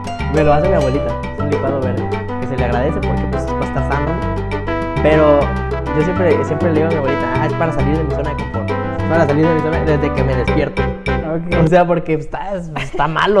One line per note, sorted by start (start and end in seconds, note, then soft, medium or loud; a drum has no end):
0.00 0.14 G2 medium
0.00 0.15 B3 medium
0.00 0.15 B4 medium
0.00 0.15 B5 medium
0.04 0.34 F5 medium
0.04 cowbell medium
0.04 high conga medium
0.19 0.61 D2 medium
0.19 0.45 G3 medium
0.19 0.45 G4 medium
0.19 0.45 G5 medium
0.19 cowbell medium
0.19 high conga soft
0.19 low conga medium
0.19 low agogo loud
0.19 claves medium
0.34 0.78 D5 medium
0.34 cowbell loud
0.34 high conga soft
0.34 low agogo medium
0.50 0.62 D4 medium
0.50 0.63 D5 medium
0.50 0.63 D6 medium
0.50 high conga soft
0.64 1.34 C2 medium
0.64 0.90 G3 medium
0.64 0.90 G4 medium
0.64 0.90 G5 medium
0.64 cowbell medium
0.64 high conga medium
0.64 low agogo loud
0.64 claves medium
0.79 1.08 D5 medium
0.79 cowbell medium
0.79 low agogo medium
0.94 1.07 E3 medium
0.94 1.07 E4 medium
0.94 1.07 E5 medium
0.94 cowbell loud
1.09 1.34 B3 medium
1.09 1.34 B4 medium
1.09 1.34 B5 medium
1.09 cowbell medium
1.09 high conga soft
1.09 low agogo medium
1.23 cowbell medium
1.23 high conga medium
1.23 low agogo loud
1.23 claves medium
1.38 1.81 G2 medium
1.38 1.51 E4 medium
1.38 1.52 E5 medium
1.38 1.52 E6 medium
1.38 high bongo medium
1.38 low agogo medium
1.52 1.66 B3 medium
1.52 1.66 B4 medium
1.52 1.66 B5 medium
1.52 cowbell loud
1.52 high bongo loud
1.52 high conga soft
1.52 low agogo loud
1.52 claves medium
1.67 1.93 E3 medium
1.67 1.93 E4 medium
1.67 1.94 E5 medium
1.67 low bongo medium
1.67 high conga soft
1.67 high timbale medium
1.82 2.52 G2 medium
1.82 cowbell medium
1.82 high conga medium
1.82 low agogo medium
1.97 2.11 G3 medium
1.97 2.12 G4 medium
1.97 2.12 G5 medium
1.97 cowbell medium
1.97 low bongo medium
1.97 low timbale medium
1.97 low agogo medium
2.12 2.21 A3 medium
2.12 cowbell loud
2.12 high conga soft
2.12 low agogo loud
2.12 claves medium
2.28 2.53 B3 medium
2.28 2.71 B3 medium
2.28 2.53 B4 medium
2.28 2.53 B5 medium
2.28 high conga soft
2.28 low agogo medium
2.42 cowbell medium
2.42 high conga medium
2.58 3.00 D2 loud
2.58 2.83 G3 medium
2.58 2.82 G4 medium
2.58 2.83 G5 medium
2.58 cowbell medium
2.58 high conga soft
2.58 low conga medium
2.58 low agogo loud
2.58 claves medium
2.72 3.04 B3 medium
2.72 cowbell loud
2.72 high conga soft
2.72 low agogo medium
2.88 3.00 D4 medium
2.88 3.01 D5 medium
2.88 3.00 D6 medium
2.88 high conga soft
3.02 3.71 C2 medium
3.02 3.27 G3 medium
3.02 3.32 D4 loud
3.02 3.28 G4 medium
3.02 3.28 G5 medium
3.02 cowbell medium
3.02 high conga medium
3.02 low timbale medium
3.02 low agogo loud
3.02 claves medium
3.17 cowbell medium
3.17 high conga medium
3.17 low agogo medium
3.32 3.44 E3 medium
3.32 3.40 C4 loud
3.32 3.45 E4 medium
3.32 3.45 E5 medium
3.32 cowbell loud
3.47 3.72 B3 medium
3.47 3.89 B3 loud
3.47 3.72 B4 medium
3.47 3.72 B5 medium
3.47 cowbell medium
3.47 high conga soft
3.47 low agogo medium
3.62 cowbell medium
3.62 high conga medium
3.62 low agogo loud
3.62 claves medium
3.77 4.19 C2 medium
3.77 3.90 E4 medium
3.77 3.90 E5 medium
3.77 3.90 E6 medium
3.77 low agogo medium
3.91 4.04 B3 medium
3.91 4.06 D4 loud
3.91 4.04 B4 medium
3.91 4.05 B5 medium
3.91 cowbell loud
3.91 high conga soft
3.91 low agogo loud
3.91 claves medium
4.06 4.31 E3 medium
4.06 4.32 E4 loud
4.06 4.35 E4 loud
4.06 4.32 E5 loud
4.06 high conga soft
4.22 4.91 G1 loud
4.22 cowbell medium
4.22 high conga medium
4.22 low timbale medium
4.22 low agogo medium
4.36 4.61 G3 medium
4.36 4.61 G4 medium
4.36 4.62 G5 medium
4.36 cowbell medium
4.36 low agogo medium
4.51 4.59 D4 medium
4.51 cowbell loud
4.51 high conga soft
4.51 low agogo loud
4.51 claves medium
4.67 4.91 B3 medium
4.67 5.09 E4 loud
4.67 4.91 B4 medium
4.67 4.92 B5 medium
4.67 high conga soft
4.67 low agogo medium
4.82 cowbell medium
4.82 high conga medium
4.96 5.38 D2 loud
4.96 5.21 G3 medium
4.96 5.21 G4 medium
4.96 5.21 G5 medium
4.96 cowbell medium
4.96 high conga soft
4.96 low conga medium
4.96 low agogo loud
4.96 claves medium
5.12 5.40 E4 loud
5.12 cowbell loud
5.12 high conga soft
5.12 low agogo medium
5.26 5.39 D4 medium
5.26 5.39 D5 medium
5.26 5.39 D6 medium
5.26 high conga soft
5.40 6.10 C2 medium
5.40 5.66 G3 medium
5.40 5.66 G4 medium
5.40 5.70 G4 loud
5.40 5.66 G5 medium
5.40 cowbell medium
5.40 high conga medium
5.40 low timbale medium
5.40 low agogo loud
5.40 claves medium
5.56 cowbell medium
5.56 low agogo medium
5.71 5.83 E3 medium
5.71 5.84 E4 medium
5.71 5.79 E4 loud
5.71 5.84 E5 medium
5.71 cowbell loud
5.71 high conga soft
5.86 6.11 B3 medium
5.86 6.34 D4 loud
5.86 6.11 B4 medium
5.86 6.11 B5 medium
5.86 cowbell medium
5.86 high conga soft
5.86 low agogo medium
6.00 cowbell medium
6.00 high conga loud
6.00 low agogo loud
6.00 claves medium
6.16 6.57 G2 loud
6.16 6.28 E4 medium
6.16 6.29 E5 medium
6.16 6.28 E6 medium
6.16 low agogo medium
6.30 6.43 B3 medium
6.30 6.49 E4 loud
6.30 6.44 B4 medium
6.30 6.44 B5 medium
6.30 cowbell loud
6.30 high bongo loud
6.30 high conga soft
6.30 low agogo loud
6.30 claves medium
6.47 6.71 E3 medium
6.47 6.71 E4 medium
6.47 6.77 F#4 loud
6.47 6.71 E5 loud
6.47 high conga soft
6.60 7.30 G2 medium
6.60 cowbell medium
6.60 low bongo loud
6.60 high conga medium
6.60 low timbale medium
6.60 low agogo medium
6.75 7.00 G3 medium
6.75 7.00 G4 medium
6.75 7.01 G5 medium
6.75 cowbell medium
6.75 low bongo loud
6.75 low agogo medium
6.90 6.99 D4 loud
6.90 cowbell loud
6.90 high conga soft
6.90 low agogo loud
6.90 claves medium
7.04 7.30 B3 medium
7.04 7.48 E4 loud
7.04 7.30 B4 medium
7.04 7.30 B5 medium
7.04 high conga soft
7.04 low agogo medium
7.20 cowbell medium
7.20 high conga medium
7.34 7.77 B2 loud
7.34 7.59 G3 medium
7.34 7.59 G4 medium
7.34 7.60 G5 medium
7.34 cowbell medium
7.34 high conga soft
7.34 low conga medium
7.34 low agogo loud
7.34 claves medium
7.49 7.83 E4 loud
7.49 cowbell loud
7.49 high conga soft
7.49 low agogo medium
7.65 7.77 D4 medium
7.65 7.77 D5 medium
7.65 7.78 D6 medium
7.65 high conga soft
7.79 8.49 C2 loud
7.79 8.04 G3 medium
7.79 8.04 G4 medium
7.79 8.11 G4 medium
7.79 8.04 G5 medium
7.79 cowbell medium
7.79 high conga loud
7.79 low agogo loud
7.79 claves medium
7.94 cowbell medium
7.94 low agogo medium
8.10 8.22 E3 medium
8.10 8.19 B3 medium
8.10 8.22 E4 medium
8.10 8.23 E5 medium
8.10 cowbell loud
8.24 8.49 B3 medium
8.24 8.49 B4 medium
8.24 8.49 B5 medium
8.24 cowbell medium
8.24 high conga soft
8.24 low agogo medium
8.39 cowbell medium
8.39 high conga loud
8.39 low agogo loud
8.39 claves medium
8.54 8.96 G2 medium
8.54 8.66 E4 medium
8.54 8.66 E5 medium
8.54 8.66 E6 medium
8.54 low agogo medium
8.68 8.81 B3 medium
8.68 8.97 C4 loud
8.68 8.81 B4 medium
8.68 8.81 B5 medium
8.68 cowbell loud
8.68 high conga soft
8.68 low agogo loud
8.68 claves medium
8.83 9.08 E3 medium
8.83 9.08 E4 medium
8.83 9.08 E5 medium
8.83 high conga soft
8.98 9.68 G2 medium
8.98 9.27 E4 loud
8.98 cowbell medium
8.98 high conga medium
8.98 low timbale medium
8.98 low agogo medium
9.14 9.38 G3 medium
9.14 9.38 G4 medium
9.14 9.39 G5 medium
9.14 cowbell medium
9.14 low agogo medium
9.29 9.35 A3 loud
9.29 cowbell loud
9.29 high conga soft
9.29 low agogo loud
9.29 claves medium
9.43 9.85 B3 loud
9.43 9.68 B3 medium
9.43 9.68 B4 medium
9.43 9.68 B5 medium
9.43 high conga soft
9.43 low agogo medium
9.59 cowbell medium
9.59 high conga medium
9.72 10.15 D2 medium
9.72 9.97 G3 medium
9.72 9.98 G4 medium
9.72 9.98 G5 medium
9.72 cowbell medium
9.72 high conga soft
9.72 low conga medium
9.72 low agogo loud
9.72 claves medium
9.87 10.29 B3 loud
9.87 cowbell loud
9.87 high conga soft
9.87 low agogo medium
10.03 10.15 D4 medium
10.03 10.16 D5 medium
10.03 10.16 D6 medium
10.03 high conga soft
10.17 10.46 C2 medium
10.17 10.43 G3 medium
10.17 10.43 G4 medium
10.17 10.43 G5 medium
10.17 cowbell medium
10.17 high conga medium
10.17 low timbale medium
10.17 low agogo loud
10.17 claves medium
10.31 10.46 C4 medium
10.31 cowbell medium
10.31 low agogo medium
10.47 10.59 C2 loud
10.47 10.55 C4 medium
10.47 10.57 G4 loud
10.47 10.57 B4 loud
10.47 10.57 C5 loud
10.47 cowbell loud
10.47 high conga loud
10.47 high timbale loud
10.47 claves loud
10.77 10.88 C2 loud
10.77 10.86 C4 loud
10.77 10.87 G4 loud
10.77 10.87 B4 loud
10.77 10.87 C5 loud
10.77 cowbell loud
10.77 high conga loud
10.77 high timbale loud
10.77 claves loud
11.06 11.18 C2 loud
11.06 11.15 C4 loud
11.06 11.18 G4 loud
11.06 11.17 B4 loud
11.06 11.17 C5 medium
11.06 cowbell loud
11.06 high conga medium
11.06 high timbale loud
11.06 claves loud
11.51 11.63 C2 loud
11.51 11.60 C4 medium
11.51 11.62 G4 loud
11.51 11.62 B4 medium
11.51 11.62 C5 loud
11.51 cowbell loud
11.51 high conga loud
11.51 high timbale loud
11.51 claves loud